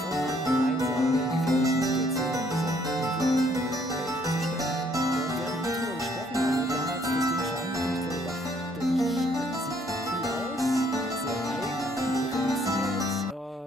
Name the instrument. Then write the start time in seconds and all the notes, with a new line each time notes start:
harpsichord
Already playing: E4
0.11 D3 F#4
0.28 G4
0.45 C3 A4
0.80 B2 B4
0.96 C3
1.13 D3
1.30 E3
1.47 C3 C5
1.64 E5
1.82 G4 D5
2.16 D3 C5
2.33 B4
2.50 E3 A4
2.67 B4
2.85 D3 C5
3.02 A4
3.20 C3 D5
3.37 C5
3.55 B2 B4
3.72 D5
3.90 D3 G4
4.07 A4
4.24 E3 G4 B4
4.42 C5
4.59 D3 F4 D5
4.94 C3 E4 E5
5.12 F4
5.29 B2 G4
5.47 A4
5.64 A#2 A#4 G5
5.82 A#5
6.00 A#2 G4 A5
6.34 C3 F4 G5
6.52 F5
6.69 D3 E5
6.87 F5
7.04 C3 E4 G5
7.21 E5
7.38 A#2 A5
7.56 G5
7.74 F2 F4 A5
8.10 G4
8.28 F4
8.45 D4
8.81 C4
8.99 A#3
9.17 C4
9.34 D4
9.53 E4
9.71 F4
9.88 A2 F4 A5
10.06 A4
10.23 A#2 G4 F5
10.58 C3 F4
10.75 E4
10.93 A2 D4
11.10 E4
11.27 A#2 F4
11.44 D4
11.62 D3 G4
11.80 F4
11.97 C3 E4 G5
12.15 G4
12.32 A#2 C4
12.48 D4
12.66 G2 E4 E5
12.83 F4
13.00 G4 D5